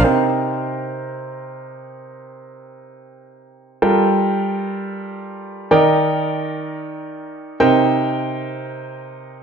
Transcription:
0, 0, Header, 1, 2, 480
1, 0, Start_track
1, 0, Tempo, 500000
1, 9047, End_track
2, 0, Start_track
2, 0, Title_t, "Upright piano"
2, 0, Program_c, 0, 0
2, 40, Note_on_c, 0, 48, 67
2, 40, Note_on_c, 0, 63, 61
2, 40, Note_on_c, 0, 70, 63
2, 40, Note_on_c, 0, 72, 61
2, 40, Note_on_c, 0, 79, 72
2, 3643, Note_off_c, 0, 48, 0
2, 3643, Note_off_c, 0, 63, 0
2, 3643, Note_off_c, 0, 70, 0
2, 3643, Note_off_c, 0, 72, 0
2, 3643, Note_off_c, 0, 79, 0
2, 3668, Note_on_c, 0, 65, 62
2, 3668, Note_on_c, 0, 69, 65
2, 3668, Note_on_c, 0, 79, 76
2, 3669, Note_on_c, 0, 55, 67
2, 3669, Note_on_c, 0, 70, 63
2, 5457, Note_off_c, 0, 55, 0
2, 5457, Note_off_c, 0, 65, 0
2, 5457, Note_off_c, 0, 69, 0
2, 5457, Note_off_c, 0, 70, 0
2, 5457, Note_off_c, 0, 79, 0
2, 5482, Note_on_c, 0, 51, 69
2, 5482, Note_on_c, 0, 63, 61
2, 5482, Note_on_c, 0, 70, 63
2, 5482, Note_on_c, 0, 74, 65
2, 5482, Note_on_c, 0, 79, 76
2, 7271, Note_off_c, 0, 51, 0
2, 7271, Note_off_c, 0, 63, 0
2, 7271, Note_off_c, 0, 70, 0
2, 7271, Note_off_c, 0, 74, 0
2, 7271, Note_off_c, 0, 79, 0
2, 7296, Note_on_c, 0, 48, 69
2, 7296, Note_on_c, 0, 63, 64
2, 7296, Note_on_c, 0, 70, 62
2, 7296, Note_on_c, 0, 72, 63
2, 7296, Note_on_c, 0, 79, 77
2, 9047, Note_off_c, 0, 48, 0
2, 9047, Note_off_c, 0, 63, 0
2, 9047, Note_off_c, 0, 70, 0
2, 9047, Note_off_c, 0, 72, 0
2, 9047, Note_off_c, 0, 79, 0
2, 9047, End_track
0, 0, End_of_file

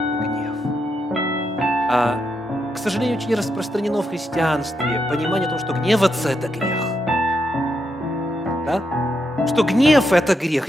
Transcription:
0, 0, Header, 1, 3, 480
1, 0, Start_track
1, 0, Key_signature, 3, "major"
1, 0, Tempo, 918836
1, 824, Time_signature, 6, 3, 24, 8
1, 5395, End_track
2, 0, Start_track
2, 0, Title_t, "Pedal steel guitar"
2, 0, Program_c, 0, 26
2, 0, Note_on_c, 0, 78, 66
2, 571, Note_off_c, 0, 78, 0
2, 606, Note_on_c, 0, 76, 72
2, 842, Note_off_c, 0, 76, 0
2, 843, Note_on_c, 0, 81, 76
2, 2011, Note_off_c, 0, 81, 0
2, 2510, Note_on_c, 0, 78, 57
2, 2727, Note_off_c, 0, 78, 0
2, 2740, Note_on_c, 0, 78, 76
2, 3454, Note_on_c, 0, 76, 76
2, 3478, Note_off_c, 0, 78, 0
2, 3697, Note_on_c, 0, 81, 69
2, 3701, Note_off_c, 0, 76, 0
2, 4397, Note_off_c, 0, 81, 0
2, 5395, End_track
3, 0, Start_track
3, 0, Title_t, "Upright piano"
3, 0, Program_c, 1, 0
3, 0, Control_c, 1, 64, 127
3, 0, Note_on_c, 1, 38, 51
3, 0, Note_on_c, 1, 45, 41
3, 0, Note_on_c, 1, 50, 40
3, 91, Note_off_c, 1, 45, 0
3, 99, Note_on_c, 1, 45, 38
3, 330, Note_off_c, 1, 50, 0
3, 337, Note_on_c, 1, 50, 41
3, 579, Note_on_c, 1, 54, 42
3, 800, Note_off_c, 1, 45, 0
3, 802, Note_off_c, 1, 38, 0
3, 806, Note_off_c, 1, 50, 0
3, 814, Note_off_c, 1, 54, 0
3, 826, Note_on_c, 1, 37, 58
3, 830, Control_c, 1, 64, 0
3, 927, Control_c, 1, 64, 127
3, 1067, Note_on_c, 1, 45, 42
3, 1302, Note_on_c, 1, 49, 43
3, 1537, Note_off_c, 1, 45, 0
3, 1545, Note_on_c, 1, 45, 40
3, 1777, Note_off_c, 1, 49, 0
3, 1785, Note_on_c, 1, 49, 38
3, 2027, Note_on_c, 1, 61, 41
3, 2242, Note_off_c, 1, 37, 0
3, 2242, Note_off_c, 1, 45, 0
3, 2248, Note_off_c, 1, 49, 0
3, 2257, Note_off_c, 1, 61, 0
3, 2259, Note_on_c, 1, 39, 61
3, 2269, Control_c, 1, 64, 0
3, 2362, Control_c, 1, 64, 127
3, 2503, Note_on_c, 1, 47, 48
3, 2738, Note_on_c, 1, 51, 45
3, 2969, Note_off_c, 1, 47, 0
3, 2977, Note_on_c, 1, 47, 45
3, 3217, Note_off_c, 1, 51, 0
3, 3225, Note_on_c, 1, 51, 38
3, 3460, Note_on_c, 1, 54, 47
3, 3672, Note_off_c, 1, 39, 0
3, 3673, Note_off_c, 1, 47, 0
3, 3685, Note_off_c, 1, 51, 0
3, 3690, Note_off_c, 1, 54, 0
3, 3694, Note_on_c, 1, 40, 61
3, 3701, Control_c, 1, 64, 0
3, 3788, Control_c, 1, 64, 127
3, 3938, Note_on_c, 1, 49, 49
3, 4182, Note_on_c, 1, 52, 42
3, 4395, Note_off_c, 1, 40, 0
3, 4404, Note_off_c, 1, 49, 0
3, 4413, Note_off_c, 1, 52, 0
3, 4419, Note_on_c, 1, 40, 57
3, 4424, Control_c, 1, 64, 0
3, 4502, Control_c, 1, 64, 127
3, 4657, Note_on_c, 1, 80, 49
3, 4660, Note_on_c, 1, 47, 44
3, 4882, Note_off_c, 1, 80, 0
3, 4900, Note_on_c, 1, 50, 42
3, 4901, Note_on_c, 1, 76, 53
3, 5123, Note_off_c, 1, 40, 0
3, 5126, Note_off_c, 1, 76, 0
3, 5129, Note_off_c, 1, 47, 0
3, 5135, Note_off_c, 1, 50, 0
3, 5148, Note_on_c, 1, 38, 61
3, 5150, Control_c, 1, 64, 0
3, 5244, Control_c, 1, 64, 127
3, 5395, Note_off_c, 1, 38, 0
3, 5395, End_track
0, 0, End_of_file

